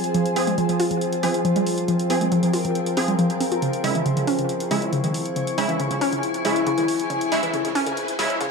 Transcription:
0.00 8.50 F3 medium
0.00 8.50 C4 medium
0.00 3.62 F4 medium
0.00 8.50 G#4 medium
0.00 1.09 C5 medium
0.00 1.32 G#5 medium
0.00 closed hi-hat medium
0.14 0.20 F3 medium
0.14 closed hi-hat medium
0.26 closed hi-hat medium
0.36 0.57 F3 medium
0.36 0.57 C4 medium
0.36 0.57 G#4 medium
0.36 open hi-hat loud
0.47 0.55 G#3 medium
0.47 closed hi-hat medium
0.58 0.64 F3 loud
0.58 closed hi-hat medium
0.69 0.74 F3 medium
0.69 closed hi-hat medium
0.80 0.85 F4 loud
0.80 open hi-hat loud
0.91 0.99 F3 medium
0.91 closed hi-hat medium
0.96 4.61 A#4 medium
1.01 closed hi-hat medium
1.13 closed hi-hat medium
1.19 3.62 G5 medium
1.23 1.44 F3 medium
1.23 1.29 F3 medium
1.23 1.44 C4 medium
1.23 1.44 G#4 medium
1.23 open hi-hat loud
1.34 closed hi-hat medium
1.45 1.50 F3 loud
1.45 closed hi-hat medium
1.56 1.61 G3 medium
1.56 closed hi-hat medium
1.67 open hi-hat loud
1.78 closed hi-hat medium
1.88 1.94 F3 medium
1.88 closed hi-hat medium
1.99 closed hi-hat medium
2.10 2.31 F3 medium
2.10 2.31 C4 medium
2.10 2.31 G#4 medium
2.10 open hi-hat loud
2.21 2.29 G#3 medium
2.21 closed hi-hat medium
2.32 2.37 F3 loud
2.32 closed hi-hat medium
2.43 2.48 F3 medium
2.43 closed hi-hat medium
2.53 2.59 F4 loud
2.53 open hi-hat loud
2.65 2.73 F3 medium
2.65 closed hi-hat medium
2.75 closed hi-hat medium
2.86 closed hi-hat medium
2.97 3.18 F3 medium
2.97 3.18 C4 medium
2.97 3.03 C4 medium
2.97 3.18 G#4 medium
2.97 open hi-hat loud
3.08 3.13 G3 medium
3.08 closed hi-hat medium
3.19 3.24 F3 loud
3.19 closed hi-hat medium
3.30 closed hi-hat medium
3.40 3.49 C4 medium
3.40 open hi-hat loud
3.52 3.60 F4 medium
3.52 closed hi-hat medium
3.62 3.68 C#3 medium
3.62 8.50 E4 medium
3.62 closed hi-hat medium
3.62 riser medium
3.73 closed hi-hat medium
3.84 4.05 C#3 medium
3.84 4.05 G#3 medium
3.84 4.05 E4 medium
3.84 7.64 C#6 loud
3.84 open hi-hat loud
3.95 4.03 E3 medium
3.95 closed hi-hat medium
4.06 4.11 C#3 loud
4.06 closed hi-hat medium
4.17 4.22 C#3 medium
4.17 closed hi-hat medium
4.27 4.33 C#4 loud
4.27 open hi-hat loud
4.33 8.50 G#5 medium
4.39 4.47 C#3 medium
4.39 closed hi-hat medium
4.49 closed hi-hat medium
4.60 closed hi-hat medium
4.71 4.92 C#3 medium
4.71 4.77 C#3 medium
4.71 4.92 G#3 medium
4.71 4.92 E4 medium
4.71 open hi-hat loud
4.82 closed hi-hat medium
4.93 4.98 C#3 loud
4.93 closed hi-hat medium
5.04 5.09 D#3 medium
5.04 closed hi-hat medium
5.14 open hi-hat loud
5.25 closed hi-hat medium
5.36 5.42 C#3 medium
5.36 closed hi-hat medium
5.47 closed hi-hat medium
5.58 5.79 C#3 medium
5.58 5.78 G#3 medium
5.58 5.79 E4 loud
5.58 open hi-hat loud
5.69 5.77 E3 medium
5.69 closed hi-hat medium
5.80 5.85 C#3 loud
5.80 closed hi-hat medium
5.91 5.96 C#3 medium
5.91 closed hi-hat medium
6.01 6.07 C#4 loud
6.01 open hi-hat loud
6.12 6.20 C#3 medium
6.12 closed hi-hat medium
6.23 closed hi-hat medium
6.34 closed hi-hat medium
6.45 6.50 C#3 medium
6.45 6.65 C#3 medium
6.45 6.66 G#3 medium
6.45 6.65 E4 medium
6.45 open hi-hat loud
6.56 closed hi-hat medium
6.67 6.72 C#3 loud
6.67 closed hi-hat medium
6.78 6.83 D#3 medium
6.78 closed hi-hat medium
6.88 open hi-hat loud
6.99 closed hi-hat medium
7.10 7.16 C#3 medium
7.10 closed hi-hat medium
7.21 closed hi-hat medium
7.32 7.52 C#3 medium
7.32 7.52 G#3 medium
7.32 7.52 E4 loud
7.32 open hi-hat loud
7.43 7.51 E3 medium
7.43 closed hi-hat medium
7.51 7.59 C#3 loud
7.51 8.50 D#5 loud
7.51 closed hi-hat medium
7.65 7.70 C#3 medium
7.65 closed hi-hat medium
7.75 7.81 C#4 loud
7.75 open hi-hat loud
7.86 7.94 C#3 medium
7.86 closed hi-hat medium
7.97 closed hi-hat medium
8.08 closed hi-hat medium
8.19 8.39 C#3 medium
8.19 8.24 C#3 medium
8.19 8.39 G#3 medium
8.19 8.39 E4 medium
8.19 open hi-hat loud
8.30 closed hi-hat medium
8.41 8.46 C#3 loud
8.41 closed hi-hat medium

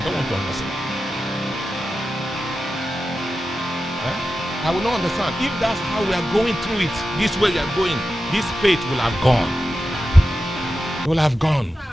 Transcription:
0.08 0.27 C2 medium
0.08 0.28 G2 loud
0.08 0.28 C3 medium
0.28 0.68 C2 medium
0.28 0.69 G2 loud
0.28 0.69 C3 loud
0.69 0.88 C2 medium
0.69 0.89 G2 loud
0.69 0.89 C3 loud
0.90 1.09 C2 medium
0.90 1.10 G2 loud
0.90 1.10 C3 loud
1.11 1.51 C2 medium
1.11 1.52 G2 medium
1.11 1.52 C3 loud
1.52 1.71 C2 medium
1.52 1.72 G2 loud
1.52 1.72 C3 loud
1.73 1.91 C2 medium
1.73 1.92 G2 loud
1.73 1.92 C3 medium
1.92 2.33 C2 medium
1.92 2.33 G2 loud
1.92 2.34 C3 loud
2.34 2.54 C2 medium
2.34 2.54 G2 medium
2.34 2.55 C3 medium
2.55 2.74 C2 medium
2.55 2.75 G2 loud
2.55 2.74 C3 loud
2.75 3.17 F2 medium
2.75 3.16 C3 loud
2.75 3.17 F3 loud
3.17 3.36 F2 medium
3.17 3.36 C3 medium
3.17 3.37 F3 medium
3.36 3.56 F2 medium
3.36 3.56 C3 medium
3.36 3.58 F3 loud
3.57 3.97 F2 loud
3.57 3.98 C3 loud
3.57 3.99 F3 loud
3.98 4.17 F2 medium
3.98 4.17 C3 medium
3.98 4.19 F3 medium
4.18 4.38 F2 loud
4.18 4.38 C3 loud
4.18 4.39 F3 loud
4.39 4.79 F2 medium
4.39 4.80 C3 medium
4.39 4.81 F3 loud
4.81 4.99 F2 medium
4.81 5.00 C3 medium
4.81 5.01 F3 medium
5.00 5.20 F2 medium
5.00 5.21 C3 medium
5.00 5.22 F3 loud
5.21 5.61 F2 loud
5.21 5.62 C3 loud
5.21 5.62 F3 loud
5.62 5.82 F2 medium
5.62 5.82 C3 medium
5.62 5.84 F3 medium
5.83 6.03 F2 medium
5.83 6.03 C3 medium
5.83 6.04 F3 loud
6.04 6.45 A#2 medium
6.04 6.45 F3 loud
6.04 6.46 A#3 medium
6.45 6.65 A#2 medium
6.45 6.66 F3 medium
6.45 6.66 A#3 medium
6.66 6.86 A#2 medium
6.66 6.87 F3 medium
6.66 6.87 A#3 loud
6.87 7.26 A#2 loud
6.87 7.28 F3 loud
6.87 7.27 A#3 loud
7.28 7.48 A#2 medium
7.28 7.49 F3 medium
7.28 7.48 A#3 medium
7.49 7.67 A#2 medium
7.49 7.69 F3 loud
7.49 7.68 A#3 loud
7.68 8.08 A#2 medium
7.68 8.09 F3 medium
7.68 8.09 A#3 loud
8.09 8.29 A#2 loud
8.09 8.29 F3 medium
8.09 8.29 A#3 loud
8.30 8.49 A#2 medium
8.30 8.50 F3 medium
8.30 8.50 A#3 medium
8.51 8.90 A#2 loud
8.51 8.92 F3 loud
8.51 8.92 A#3 loud
8.92 9.11 A#2 medium
8.92 9.11 F3 medium
8.92 9.11 A#3 medium
9.11 9.32 F2 loud
9.11 9.32 C3 loud
9.11 9.33 F3 loud
9.32 9.73 F2 medium
9.32 9.73 C3 loud
9.32 9.74 F3 medium
9.73 9.94 F2 medium
9.73 9.94 C3 medium
9.73 9.94 F3 medium
9.94 10.14 F2 medium
9.94 10.15 C3 medium
9.94 10.15 F3 loud
10.16 10.55 F2 loud
10.16 10.56 C3 loud
10.16 10.56 F3 loud
10.56 10.76 F2 medium
10.56 10.76 C3 medium
10.56 10.76 F3 medium
10.77 10.97 F2 loud
10.77 10.98 C3 loud
10.77 10.98 F3 loud
10.98 11.06 F2 loud
10.98 11.06 C3 loud
10.98 11.06 F3 loud

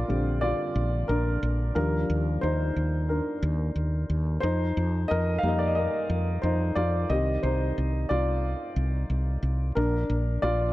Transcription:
0.00 1.10 D4 medium
0.00 0.39 F4 medium
0.00 1.08 A#4 medium
0.00 0.38 D5 medium
0.08 0.52 A#1 medium
0.08 0.54 D3 soft
0.08 0.55 G3 soft
0.08 0.55 C4 medium
0.41 1.06 F4 medium
0.41 1.04 D5 medium
0.76 1.03 A#1 medium
1.08 1.36 A#1 medium
1.08 1.72 D4 medium
1.08 1.74 A#4 medium
1.43 1.70 A#1 medium
1.75 2.03 D#2 medium
1.75 2.72 F3 soft
1.75 2.72 G3 soft
1.75 2.72 D4 medium
1.75 2.38 A#4 medium
2.10 2.37 D#2 medium
2.41 2.70 D#2 medium
2.41 3.06 D#4 medium
2.41 3.11 C5 medium
2.76 3.19 D#2 medium
3.09 3.72 D4 soft
3.09 3.72 A#4 medium
3.43 3.70 D#2 medium
3.76 4.03 D#2 medium
4.10 4.37 D#2 medium
4.40 4.71 F2 medium
4.40 5.06 D#4 medium
4.40 5.04 C5 medium
4.77 5.04 F2 medium
5.08 5.38 F2 medium
5.08 5.39 A#4 medium
5.08 5.37 D#5 medium
5.38 5.49 F5 medium
5.43 5.86 F2 medium
5.43 7.06 G3 soft
5.43 7.06 A#3 soft
5.43 6.42 D#4 medium
5.48 5.59 D#5 medium
5.59 5.68 D5 medium
5.67 5.74 D#5 medium
5.75 6.40 A#4 medium
5.75 6.39 D#5 medium
6.10 6.37 F2 medium
6.42 6.71 F2 medium
6.42 6.74 D#4 medium
6.42 6.77 C5 medium
6.75 7.04 F2 medium
6.75 7.08 F4 medium
6.75 7.10 D5 medium
7.10 7.37 C2 medium
7.10 9.73 D#3 soft
7.10 9.73 C4 soft
7.10 7.42 G4 medium
7.10 7.44 D#5 medium
7.43 7.71 C2 medium
7.43 8.07 D#4 medium
7.43 8.12 C5 medium
7.78 8.05 C2 medium
8.09 8.53 C2 medium
8.09 9.40 F4 medium
8.09 9.39 D5 medium
8.76 9.04 C2 medium
9.10 9.37 C2 medium
9.43 9.70 C2 medium
9.75 10.04 A#1 medium
9.75 10.40 D4 medium
9.75 10.45 A#4 medium
10.10 10.37 A#1 medium
10.42 10.71 A#1 medium
10.42 10.73 F4 medium
10.42 10.73 D5 medium

